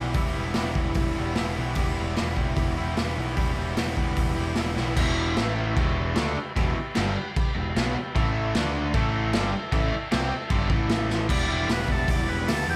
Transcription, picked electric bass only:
Already playing: B1
0.14 E1
0.36 E1
0.56 E1
0.76 E1
0.95 E1
1.19 E1
1.39 E1
1.58 B1
1.75 E1
2.00 E1
2.20 E1
2.37 E1
2.56 E1
2.79 E1
2.97 E1
3.18 B1
3.37 E1
3.57 E1
3.77 E1
3.97 E1
4.17 E1
4.38 E1
4.57 E1
4.77 B1
4.97 E1
5.36 A1
5.76 E1
6.16 D2
6.39 muted picked electric bass stroke
6.57 E1
6.97 G1
7.56 E1
7.76 B1
7.97 muted picked electric bass stroke
8.15 A1
8.55 D2
8.95 A1
9.35 G1
9.55 muted picked electric bass stroke
9.72 A1
9.94 muted picked electric bass stroke
10.13 C2
10.50 G1
10.71 A1
11.29 E1
11.49 E1
11.68 E1
11.88 E1
12.08 E1
12.30 E1
12.49 D2
12.68 E2

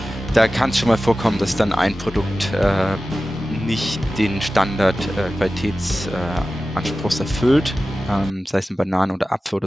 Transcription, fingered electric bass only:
Already playing: C1
0.29 C1
1.21 F1
2.16 G1
2.63 D#1
3.09 D#1
4.03 C1
4.96 F1
5.90 G1
6.37 D#1
7.30 C1
7.78 C1

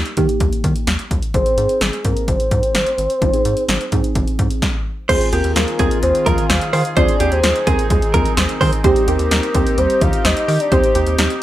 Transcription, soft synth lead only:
1.34 C5
1.81 G#4
2.04 A#4
2.28 C5
5.09 G#4
5.33 A#4
6.03 C5
6.26 F5
6.97 D5
7.32 C5
7.67 A#4
7.90 G#4
8.84 G4
9.08 A#4
9.78 C5
10.02 F5
10.25 D#5
10.48 D#5
10.60 D5
10.72 C5

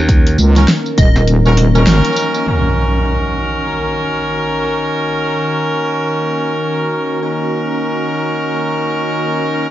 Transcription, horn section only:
0.56 C#4 D#4 F#4 A#4
1.45 C#4 D#4 F#4 A#4
1.75 C#4 D#4 F#4 A#4
2.46 C#4 D#4 F#4 A#4
7.21 C#4 D#4 F#4 A#4

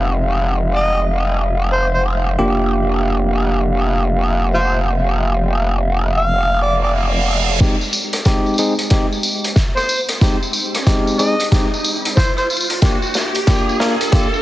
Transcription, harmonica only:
0.75 D#5
1.73 C5
1.94 C5
4.54 F4 C5
6.17 F5
6.62 D5
6.83 D5
9.76 C5
11.19 D#5
12.17 C5
12.38 C5

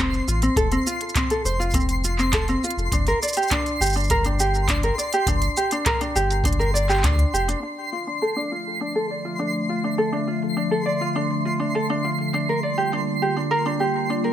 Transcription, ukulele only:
0.00 C4
0.28 F4
0.43 C4
0.57 A4
0.72 C4
0.87 F4
1.17 C4
1.31 A4
1.45 C5
1.60 F4
1.74 C4
2.04 F4
2.19 C4
2.34 A4
2.49 C4
2.64 F4
2.93 D4
3.08 A#4
3.23 D5
3.37 G4
3.52 D4
3.81 G4
3.96 D4
4.11 A#4
4.26 D4
4.40 G4
4.69 D4
4.84 A#4
4.98 D5
5.14 G4
5.28 D4
5.57 G4
5.72 D4
5.86 A#4
6.01 D4
6.16 G4
6.45 D4
6.59 A#4
6.74 D5
6.89 G4
7.04 D4
7.34 G4
7.48 D4
7.63 D4
7.92 F4
8.07 D4
8.22 A4
8.36 D4
8.52 F4
8.81 D4
8.95 A4
9.10 D5
9.25 F4
9.39 D4
9.69 F4
9.84 D4
9.98 A4
10.12 D4
10.28 F4
10.57 D4
10.71 A4
10.86 D5
11.01 F4
11.16 D4
11.45 F4
11.60 D4
11.75 A4
11.90 D4
12.04 F4
12.34 D4
12.49 A#4
12.63 D5
12.78 G4
12.93 D4
13.22 G4
13.36 D4
13.51 A#4
13.66 D4
13.80 G4
14.10 D4
14.24 A#4

